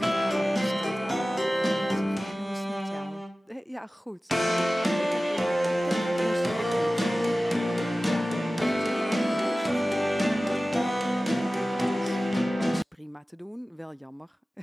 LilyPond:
<<
  \new Staff \with { instrumentName = "Steel-string acoustic guitar" } { \time 4/4 \key c \major \tempo 4 = 112 <c g c' e' g'>8 <c' e' g'>8 <c g c' e' g'>8 <c' e' g'>8 <g c' e' g'>8 <c' e' g'>8 <c g c' e' g'>8 <c' e' g'>8 | r1 | <f c' f' a'>8 <c' f' a'>8 <f c' f' a'>8 <c' f' a'>8 <f c' f' a'>8 <c' f' a'>8 <f c' f' a'>8 <c' f' a'>8 | <bes, d f bes d' a'>8 <f bes d' a'>8 <bes, d f bes d' a'>8 <f bes d' a'>8 <f bes d' a'>8 <f bes d' a'>8 <bes, d f bes d' a'>8 <f bes d' a'>8 |
<g, d a b d' g'>8 <a b d' g'>8 <g, d a b d' g'>8 <a b d' g'>8 <a b d' g'>8 <a b d' g'>8 <g, d a b d' g'>8 <a b d' g'>8 | <c g b e' g'>8 <b e' g'>8 <c g b e' g'>8 <b e' g'>8 <g b e' g'>8 <b e' g'>8 <c g b e' g'>8 <b e' g'>8 | }
  \new Staff \with { instrumentName = "Tenor saxophone" } { \time 4/4 \key c \major e'8 d'8 c'8 a8 b8 c'4 a8 | g2 r2 | a4 d'4 c'4. c'8 | bes4 bes2 r4 |
a4 e'4 d'4. d'8 | b4 b2 r4 | }
  \new Staff \with { instrumentName = "Overdriven electric guitar" } { \time 4/4 \key c \major <c e g e' g'>1 | r1 | f8 c'8 c'8 a'8 f'8 f8 c'8 f'8 | bes,8 d8 bes8 a'8 d'8 f8 bes8 d'8 |
g8 b8 b8 a'8 d'8 g8 b8 d'8 | c8 g8 b8 g'8 e'8 g8 b8 e'8 | }
  \new Staff \with { instrumentName = "Picked electric bass" } { \clef bass \time 4/4 \key c \major c,2 c4. g,8 | r1 | f,8 r4. f,2 | bes,,2 bes,,4. a,,8 |
g,,8 r4. g,,2 | c,2 c,4. e,8 | }
  \new DrumStaff \with { instrumentName = "Drums" } \drummode { \time 4/4 <hh bd>8 hh8 <hh sn>8 hh8 <hh bd>8 hh8 <hh sn>8 <hh bd>8 | <cymc bd>4 r4 r4 r4 | <cymc bd>8 cymr8 <cymr sn>8 cymr8 <bd cymr>8 cymr8 <cymr sn>8 cymr8 | <bd cymr>8 cymr8 <cymr sn>8 cymr8 <bd cymr>8 cymr8 <cymr sn>8 cymr8 |
<bd cymr>8 cymr8 <cymr sn>8 cymr8 <bd cymr>8 cymr8 <cymr sn>8 cymr8 | <bd cymr>8 cymr8 <cymr sn>8 cymr8 <bd cymr>8 cymr8 <bd sn>8 sn16 sn16 | }
>>